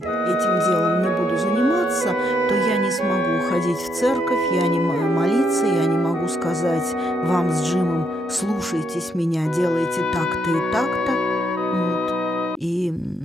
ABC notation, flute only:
X:1
M:3/4
L:1/16
Q:1/4=57
K:B
V:1 name="Flute"
d'4 c'4 b4 | c'3 z b4 =g4 | f8- f2 z2 | z2 b4 b4 b2 |]